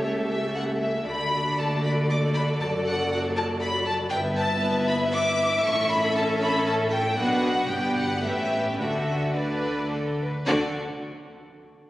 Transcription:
0.00 1.03 C#2 medium
0.00 1.03 C#3 medium
0.00 1.02 A3 medium
0.00 1.01 G4 medium
0.00 1.02 A4 medium
0.00 0.11 C#5 medium
0.00 1.02 E5 medium
0.29 0.54 E5 medium
0.55 0.63 F#5 loud
0.80 1.06 E5 medium
1.05 2.57 D2 medium
1.05 2.58 D3 medium
1.05 2.56 A3 medium
1.05 4.08 F#4 medium
1.05 4.09 A4 medium
1.05 4.09 D5 medium
1.05 1.57 B5 loud
1.59 1.84 A5 medium
1.84 1.92 B5 loud
2.10 2.18 D6 loud
2.34 2.42 B5 loud
2.59 4.09 F#1 medium
2.59 4.09 F#2 medium
2.59 4.08 F#3 loud
2.59 2.68 A5 loud
2.87 3.11 F#5 loud
3.12 3.20 F#5 loud
3.37 3.45 A5 loud
3.60 3.86 B5 loud
3.86 3.94 A5 loud
4.10 5.62 G1 loud
4.10 5.61 G2 loud
4.10 5.60 B3 loud
4.10 7.14 E4 loud
4.10 5.61 B4 loud
4.10 7.14 E5 loud
4.10 4.18 G5 loud
4.37 4.87 A5 loud
4.88 4.96 B5 loud
5.13 5.63 D6 loud
5.64 7.15 A1 loud
5.64 7.15 A2 loud
5.64 7.14 C#4 loud
5.64 7.14 A4 loud
5.64 5.90 C#6 loud
5.90 6.15 B5 loud
6.15 6.23 A5 loud
6.42 6.66 B5 loud
6.66 6.74 A5 loud
6.91 7.17 G5 loud
7.16 7.67 B1 loud
7.16 7.68 B2 loud
7.16 7.67 B3 loud
7.16 7.67 D4 loud
7.16 7.67 F#4 loud
7.16 7.67 B4 loud
7.16 7.70 F#5 loud
7.68 8.25 G1 loud
7.68 8.25 G2 loud
7.68 8.24 B3 medium
7.68 8.24 D4 medium
7.68 8.25 G4 medium
7.68 8.23 B4 loud
7.68 7.97 G5 loud
7.96 8.24 F#5 loud
8.23 8.79 A1 medium
8.23 8.80 A2 medium
8.23 8.79 A3 medium
8.23 8.78 C#4 medium
8.23 8.79 G4 medium
8.23 8.79 B4 medium
8.23 8.78 E5 loud
8.79 10.23 D2 medium
8.79 10.24 D3 medium
8.79 9.33 A3 medium
8.79 9.33 D4 medium
8.79 9.35 F#4 medium
8.79 9.35 A4 medium
8.79 9.34 E5 loud
9.34 10.24 A3 medium
9.34 10.24 D4 medium
9.34 9.88 B4 loud
9.34 10.19 D5 medium
9.91 10.20 A4 medium
10.20 10.47 B4 medium
10.47 10.78 D2 loud
10.47 10.78 D3 loud
10.47 10.78 A3 loud
10.47 10.78 D4 loud
10.47 10.78 F#4 loud
10.47 10.78 A4 loud
10.47 10.78 D5 loud

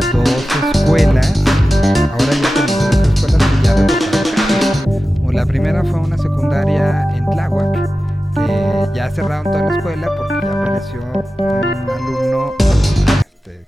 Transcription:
0.01 0.11 F4 medium
0.01 closed hi-hat medium
0.01 tambourine soft
0.14 0.23 G1 medium
0.26 snare loud
0.26 closed hi-hat medium
0.26 tambourine medium
0.26 high conga medium
0.38 snare soft
0.38 tambourine soft
0.50 clap loud
0.50 closed hi-hat medium
0.50 tambourine soft
0.62 0.72 D4 medium
0.74 0.92 G1 medium
0.74 0.97 G3 medium
0.74 closed hi-hat medium
0.74 tambourine medium
0.86 tambourine soft
0.86 high conga medium
0.98 1.29 G1 loud
0.98 1.10 G3 loud
0.98 kick loud
0.98 closed hi-hat medium
0.98 tambourine soft
1.11 low conga medium
1.22 closed hi-hat medium
1.22 tambourine medium
1.35 1.78 G1 medium
1.35 tambourine soft
1.46 1.53 G3 medium
1.46 snare loud
1.46 clap loud
1.46 closed hi-hat medium
1.46 tambourine soft
1.46 high conga medium
1.59 kick medium
1.71 1.94 G3 medium
1.71 closed hi-hat medium
1.71 tambourine medium
1.83 1.92 G2 medium
1.83 tambourine soft
1.95 2.04 D2 medium
1.95 2.05 F4 medium
1.95 closed hi-hat medium
1.95 tambourine soft
2.19 snare loud
2.19 closed hi-hat medium
2.19 tambourine medium
2.19 high conga medium
2.32 snare loud
2.32 closed hi-hat medium
2.32 tambourine soft
2.44 snare loud
2.44 clap loud
2.44 closed hi-hat medium
2.44 tambourine soft
2.56 2.65 D4 medium
2.56 snare loud
2.56 closed hi-hat medium
2.68 2.91 G3 medium
2.68 open hi-hat medium
2.68 tambourine medium
2.80 tambourine soft
2.80 high conga medium
2.92 3.23 G1 loud
2.92 3.04 G3 medium
2.92 kick loud
2.92 closed hi-hat medium
2.92 tambourine soft
3.04 closed hi-hat soft
3.04 low conga medium
3.16 closed hi-hat medium
3.16 tambourine medium
3.28 3.71 G1 medium
3.28 kick loud
3.28 tambourine soft
3.40 3.46 G3 medium
3.40 snare loud
3.40 clap loud
3.40 closed hi-hat medium
3.40 tambourine soft
3.40 high conga medium
3.52 snare soft
3.64 3.88 G3 medium
3.64 kick loud
3.64 closed hi-hat medium
3.64 tambourine medium
3.77 3.86 G2 medium
3.77 tambourine soft
3.89 3.98 F4 medium
3.89 snare loud
3.89 closed hi-hat medium
3.89 tambourine soft
4.01 snare loud
4.01 closed hi-hat medium
4.13 4.23 G3 medium
4.13 snare loud
4.13 closed hi-hat medium
4.13 tambourine medium
4.13 high conga medium
4.25 snare loud
4.25 closed hi-hat medium
4.25 tambourine soft
4.37 snare loud
4.37 clap loud
4.37 closed hi-hat medium
4.37 tambourine soft
4.49 4.61 G3 loud
4.49 snare loud
4.49 closed hi-hat medium
4.61 4.72 G3 loud
4.61 snare loud
4.61 closed hi-hat medium
4.61 tambourine medium
4.74 tambourine soft
4.74 high conga medium
4.86 12.11 G1 medium
4.86 4.97 G3 medium
4.86 sub drop medium
5.34 5.40 G3 medium
5.58 5.81 G3 medium
5.83 5.92 F4 medium
6.19 6.26 D5 medium
6.31 6.39 D5 medium
6.43 6.52 D4 medium
6.55 6.78 G3 medium
6.79 6.91 G3 medium
6.92 7.28 G5 medium
7.27 7.33 G3 medium
7.52 7.75 G3 medium
7.76 7.85 F4 medium
8.36 8.46 D4 medium
8.48 8.71 G3 medium
8.73 8.84 G3 medium
9.21 9.27 G3 medium
9.46 9.68 G3 medium
9.70 9.79 F4 medium
10.06 10.14 D5 medium
10.18 10.26 D5 medium
10.30 10.39 D4 medium
10.42 10.65 G3 medium
10.66 10.78 G3 medium
11.15 11.20 G3 medium
11.39 11.62 G3 medium
11.63 11.73 F4 medium
11.87 12.55 C5 loud
12.60 12.91 G1 loud
12.60 12.71 G3 loud
12.60 kick loud
12.60 closed hi-hat medium
12.60 crash medium
12.60 tambourine soft
12.60 impact medium
12.72 tambourine soft
12.72 low conga medium
12.84 closed hi-hat medium
12.84 tambourine medium
12.96 13.22 G1 medium
12.96 tambourine soft
13.08 13.14 G3 medium
13.08 snare loud
13.08 clap loud
13.08 closed hi-hat medium
13.08 tambourine soft
13.08 high conga medium

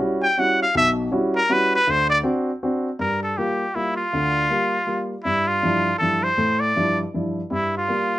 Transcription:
0.00 0.23 G3 medium
0.00 0.23 C#4 medium
0.00 0.24 E4 medium
0.00 0.24 F#4 medium
0.23 0.41 G5 medium
0.37 0.62 G3 soft
0.37 0.62 C#4 soft
0.37 0.62 E4 medium
0.37 0.62 F#4 medium
0.37 0.61 F#5 medium
0.62 0.74 F5 medium
0.75 1.07 B1 medium
0.75 1.07 B2 medium
0.75 0.90 E5 loud
1.12 1.37 G3 medium
1.12 1.37 C#4 medium
1.12 1.37 E4 medium
1.12 1.37 F#4 medium
1.36 1.54 A#4 medium
1.49 1.74 G3 medium
1.49 1.74 C#4 soft
1.49 1.74 E4 soft
1.49 1.75 F#4 medium
1.49 1.75 B4 medium
1.75 1.92 B4 medium
1.87 2.19 D2 medium
1.87 2.09 C5 medium
2.10 2.18 D5 medium
2.23 2.49 C4 medium
2.23 2.49 D4 medium
2.23 2.49 F#4 medium
2.63 2.88 C4 medium
2.63 2.88 D4 soft
2.63 2.88 F#4 medium
2.99 3.32 G2 medium
2.99 3.22 A#4 medium
3.23 3.39 A4 medium
3.37 3.63 G3 soft
3.37 3.63 A#3 soft
3.37 3.63 F4 medium
3.37 3.76 G4 medium
3.75 4.00 G3 soft
3.75 4.00 A#3 soft
3.75 3.95 E4 medium
3.75 4.00 F4 medium
3.96 5.06 F4 medium
4.13 4.45 D2 medium
4.13 4.45 D3 medium
4.50 4.75 G3 medium
4.50 4.76 A#3 soft
4.50 4.76 F4 medium
4.86 5.12 G3 soft
4.86 5.13 A#3 soft
4.86 5.13 F4 soft
5.23 5.58 G2 medium
5.23 5.49 E4 medium
5.47 5.97 F4 medium
5.63 5.88 G2 medium
5.63 5.89 F3 soft
5.63 5.89 D4 soft
5.63 5.89 E4 medium
5.98 6.26 G2 soft
5.98 6.26 F3 soft
5.98 6.26 D4 soft
5.98 6.26 E4 soft
5.98 6.25 A4 medium
6.23 6.62 C5 medium
6.37 6.70 A2 medium
6.37 6.70 A3 medium
6.60 6.99 D5 medium
6.76 7.01 G2 medium
6.76 7.01 F3 soft
6.76 7.02 D4 soft
6.76 7.02 E4 medium
7.14 7.39 G2 soft
7.14 7.39 F3 soft
7.14 7.39 D4 soft
7.14 7.39 E4 soft
7.51 7.83 G2 medium
7.51 7.83 G3 medium
7.51 7.74 E4 medium
7.77 8.18 F4 medium
7.88 8.14 G3 soft
7.88 8.14 A#3 soft
7.88 8.15 F4 medium

